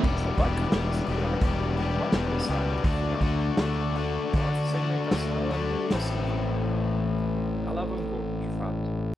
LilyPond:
<<
  \new Staff \with { instrumentName = "Overdriven electric guitar" } { \time 4/4 \key a \dorian \tempo 4 = 79 <e, b, e g b g'>8 <e, b, e g b g'>8 <e, b, e g b g'>8 <e, b, e g b g'>8 <e, b, e g b g'>8 <e, b, e g b g'>8 <e, b, e g b g'>8 <e, b, e g b g'>8 | <d a d' fis'>8 <d a d' fis'>8 <d a d' fis'>8 <d a d' fis'>8 <d a d' fis'>8 <d a d' fis'>8 <d a d' fis'>8 <d a d' fis'>8 | <a, e c' e' a'>1 | }
  \new Staff \with { instrumentName = "Fingered electric bass" } { \clef bass \time 4/4 \key a \dorian e,,8 e,,8 e,,8 e,,8 e,,4 e,,8 cis,8 | d,8 d,8 d,4 d4 d,4 | a,,1 | }
  \new DrumStaff \with { instrumentName = "Drums" } \drummode { \time 4/4 <cymc bd>8 <hho bd>8 <hho sn>8 hho8 <hho bd>8 hho8 <hho sn>8 hho8 | <hho bd>8 <hho bd>8 <hho sn>8 hho8 <hho bd>8 hho8 <hho sn>8 hho8 | <hho sn>4 r4 r4 r4 | }
>>